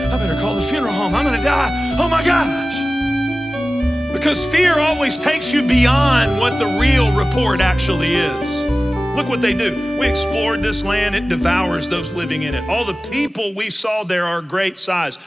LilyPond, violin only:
\new Staff \with { instrumentName = "Violin" } { \time 7/8 \key g \major \tempo 4 = 111 e''4. fis''8 g''8 fis''4 | e''4 g''2 cis''8 | d''4. e''8 fis''8 e''8 d''8 | e''4. fis''8 g''8 fis''8 b'8 |
c''4. d''8 b'8 a'8 c''8 | d''2~ d''8 r4 | d''4 c''4 a'4 b'8 | }